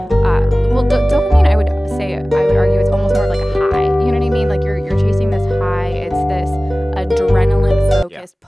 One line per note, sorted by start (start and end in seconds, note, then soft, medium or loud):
0.00 0.10 C4 soft
0.00 0.10 F#4 medium
0.09 1.17 G1 medium
0.09 2.50 G3 medium
0.09 0.50 A#4 medium
0.51 2.53 F4 soft
0.51 0.91 A#4 loud
0.70 1.90 B3 medium
0.90 1.10 D5 medium
1.11 1.69 G4 soft
1.11 1.45 D5 medium
1.30 2.37 D2 medium
1.30 2.48 D3 medium
1.70 2.31 G4 soft
1.91 2.50 B3 medium
2.31 2.91 A#4 loud
2.31 2.92 D5 soft
2.49 3.56 G1 medium
2.49 3.54 G3 medium
2.92 3.15 D5 medium
3.10 3.51 B4 medium
3.15 3.34 F5 medium
3.34 3.52 D5 medium
3.52 3.73 G4 medium
3.52 4.31 B4 soft
3.71 4.77 D2 medium
3.71 4.91 D3 medium
3.71 4.90 G4 medium
4.32 5.35 B4 medium
4.90 5.96 G1 medium
4.90 7.29 G3 medium
5.32 5.92 F5 medium
5.50 6.69 B4 medium
5.92 6.51 F5 soft
6.11 7.16 D2 medium
6.11 7.30 D3 medium
6.53 7.10 F5 soft
6.70 7.10 B4 medium
7.10 7.70 A#4 loud
7.10 7.28 F5 soft
7.28 8.03 G1 medium
7.28 8.03 G3 medium
7.70 7.91 D5 medium
7.88 8.03 B4 medium
7.88 8.03 F5 medium